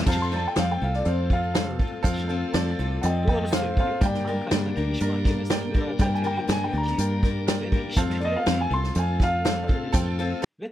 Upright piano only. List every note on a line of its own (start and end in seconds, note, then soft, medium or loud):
0.06 0.27 A4 medium
0.06 0.27 C5 medium
0.06 0.28 F5 loud
0.32 0.52 A4 medium
0.32 0.52 C5 medium
0.32 0.53 D5 medium
0.56 0.97 A4 medium
0.56 0.97 C5 medium
0.56 0.98 F5 medium
1.05 1.46 A4 medium
1.05 1.46 C5 medium
1.05 1.47 F5 medium
1.54 1.95 A4 medium
1.54 1.95 C5 medium
1.54 1.96 F5 medium
2.03 2.24 A4 loud
2.03 2.24 C5 loud
2.03 2.25 F5 loud
2.28 2.49 A4 medium
2.28 2.49 C5 medium
2.28 2.49 F5 medium
2.53 2.94 A4 medium
2.53 2.94 C5 medium
2.53 2.94 D5 loud
3.01 3.43 A4 medium
3.01 3.43 C5 medium
3.01 3.44 D5 medium
3.51 3.92 A4 medium
3.51 3.92 C5 medium
3.51 3.93 F5 medium
4.01 4.22 A#4 medium
4.01 4.22 D5 medium
4.01 4.23 G5 loud
4.26 4.47 A#4 medium
4.26 4.47 D5 medium
4.26 4.47 G5 medium
4.51 4.92 A#4 medium
4.51 4.92 D5 medium
4.51 4.92 G5 medium
5.01 5.41 A#4 medium
5.01 5.42 D5 medium
5.01 5.42 A#5 medium
5.50 5.91 A#4 medium
5.50 5.91 D5 medium
5.50 5.91 G5 medium
5.99 6.20 A#4 loud
5.99 6.20 D5 medium
5.99 6.21 G5 loud
6.24 6.44 A#4 medium
6.24 6.44 D5 medium
6.24 6.45 A#5 medium
6.48 6.89 A#4 medium
6.48 6.90 D5 medium
6.48 6.90 G5 medium
6.98 7.39 A#4 medium
6.98 7.39 D5 medium
6.98 7.39 G5 medium
7.47 7.88 A#4 medium
7.47 7.88 D5 medium
7.47 7.89 G5 medium
7.97 8.17 A4 loud
7.97 8.17 C5 loud
7.97 8.18 F5 loud
8.23 8.42 A4 medium
8.23 8.43 C5 medium
8.23 8.43 F5 medium
8.46 8.87 A4 medium
8.46 8.87 C5 medium
8.46 8.87 F5 medium
8.96 9.36 A4 medium
8.96 9.36 C5 medium
8.96 9.37 F5 medium
9.45 9.85 A4 medium
9.45 9.86 C5 medium
9.45 9.86 F5 medium
9.92 10.13 A4 loud
9.92 10.14 C5 loud
9.92 10.14 G5 loud
10.19 10.39 A4 medium
10.19 10.40 C5 medium
10.19 10.40 F5 medium